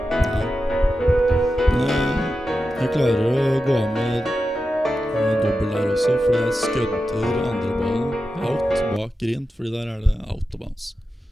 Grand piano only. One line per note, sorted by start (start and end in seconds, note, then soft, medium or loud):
0.00 0.13 A#3 medium
0.00 0.13 C#4 medium
0.00 0.11 F#4 medium
0.00 0.11 G#4 medium
0.00 0.13 A#4 loud
0.00 0.12 C#5 loud
0.11 2.44 E2 medium
0.11 2.44 E3 medium
0.11 0.37 B3 medium
0.11 0.37 E4 medium
0.11 0.37 F#4 medium
0.11 0.37 G#4 medium
0.11 0.37 B4 loud
0.40 0.67 B3 medium
0.40 0.67 E4 medium
0.40 0.67 F#4 medium
0.40 0.67 G#4 medium
0.40 0.67 A#4 medium
0.70 0.96 B3 medium
0.70 0.96 E4 medium
0.70 0.96 F#4 medium
0.70 0.96 G#4 medium
0.70 0.96 A#4 medium
1.00 1.26 B3 medium
1.00 1.26 E4 medium
1.00 1.26 F#4 medium
1.00 1.26 G#4 medium
1.00 1.26 A#4 medium
1.29 1.55 B3 medium
1.29 1.56 E4 medium
1.29 1.56 F#4 medium
1.29 1.56 G#4 medium
1.29 1.56 A#4 medium
1.58 1.85 B3 medium
1.58 1.85 E4 medium
1.58 1.85 F#4 medium
1.58 1.85 G#4 medium
1.58 1.85 B4 loud
1.88 2.15 B3 loud
1.88 2.15 E4 loud
1.88 2.15 F#4 loud
1.88 2.15 G#4 loud
1.88 2.15 B4 loud
2.17 2.44 B3 medium
2.17 2.44 E4 medium
2.17 2.44 F#4 medium
2.17 2.44 G#4 medium
2.17 2.44 C#5 medium
2.46 4.80 D#2 medium
2.46 4.81 D#3 medium
2.46 2.74 C#4 loud
2.46 2.74 D#4 medium
2.46 2.74 F#4 medium
2.46 2.74 A#4 medium
2.46 2.74 C#5 loud
2.77 3.04 C#4 medium
2.77 3.04 D#4 medium
2.77 3.03 F#4 medium
2.77 3.04 A#4 medium
2.77 3.04 D#5 medium
3.06 3.33 C#4 medium
3.06 3.33 D#4 medium
3.06 3.33 F#4 medium
3.06 3.33 A#4 medium
3.06 3.33 D#5 medium
3.36 3.63 C#4 medium
3.36 3.63 D#4 medium
3.36 3.63 F#4 medium
3.36 3.63 A#4 medium
3.36 3.63 C#5 medium
3.66 3.93 C#4 medium
3.66 3.93 D#4 medium
3.66 3.93 F#4 medium
3.66 3.93 A#4 medium
3.66 3.93 C#5 medium
3.95 4.22 C#4 loud
3.95 4.22 D#4 medium
3.95 4.22 F#4 medium
3.95 4.22 A#4 medium
3.95 4.22 C#5 loud
4.25 4.52 C#4 loud
4.25 4.52 D#4 medium
4.25 4.52 F#4 medium
4.25 4.52 A#4 medium
4.25 4.52 C#5 loud
4.55 4.82 C#4 medium
4.55 4.82 D#4 medium
4.55 4.82 F#4 medium
4.55 4.82 A#4 medium
4.55 4.82 D#5 medium
4.85 7.18 D2 medium
4.85 7.19 D3 medium
4.85 5.11 A3 medium
4.85 5.11 D4 medium
4.85 5.12 E4 medium
4.85 5.11 A4 medium
4.85 5.11 D5 loud
5.15 5.42 A3 medium
5.15 5.42 D4 medium
5.15 5.41 E4 medium
5.15 5.42 A4 medium
5.15 5.42 C#5 medium
5.45 5.71 A3 medium
5.45 5.71 D4 medium
5.45 5.71 E4 medium
5.45 5.71 A4 medium
5.45 5.71 D5 medium
5.74 6.01 A3 medium
5.74 6.01 D4 medium
5.74 6.01 E4 medium
5.74 6.01 A4 medium
5.74 6.01 E5 medium
6.03 6.30 A3 medium
6.03 6.30 D4 medium
6.03 6.30 E4 medium
6.03 6.30 A4 medium
6.03 6.30 D5 medium
6.33 6.59 A3 medium
6.33 6.59 D4 medium
6.33 6.60 E4 medium
6.33 6.60 A4 medium
6.33 6.60 B4 loud
6.62 6.89 A3 loud
6.62 6.89 D4 loud
6.62 6.89 E4 loud
6.62 6.89 A4 loud
6.62 6.89 D5 loud
6.92 7.19 A3 medium
6.92 7.19 D4 medium
6.92 7.19 E4 medium
6.92 7.19 A4 medium
6.92 7.19 D5 medium
7.23 8.96 F#1 medium
7.23 8.96 F#2 medium
7.23 7.49 A#3 medium
7.23 7.49 C#4 medium
7.23 7.49 F#4 medium
7.23 7.49 G#4 medium
7.23 7.49 A#4 loud
7.52 7.78 A#3 medium
7.52 7.78 C#4 medium
7.52 7.79 F#4 medium
7.52 7.78 G#4 medium
7.52 7.79 A#4 medium
7.81 8.08 A#3 medium
7.81 8.08 C#4 medium
7.81 8.08 F#4 medium
7.81 8.08 G#4 medium
7.81 8.08 A#4 medium
8.12 8.38 A#3 medium
8.12 8.38 C#4 medium
8.12 8.38 F#4 medium
8.12 8.38 G#4 medium
8.12 8.38 A#4 medium
8.41 8.67 A#3 medium
8.41 8.68 C#4 medium
8.41 8.67 F#4 medium
8.41 8.67 G#4 medium
8.41 8.67 A#4 medium
8.70 8.96 A#3 loud
8.70 8.96 C#4 medium
8.70 8.96 F#4 medium
8.70 8.96 G#4 medium
8.70 8.96 C#5 medium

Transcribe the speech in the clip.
Nei. Men jeg, jeg klarer å gå av med eh, dobbel der også, fordi jeg skødder andre ballen Ja. out bak green, fordi der er det out of bounds.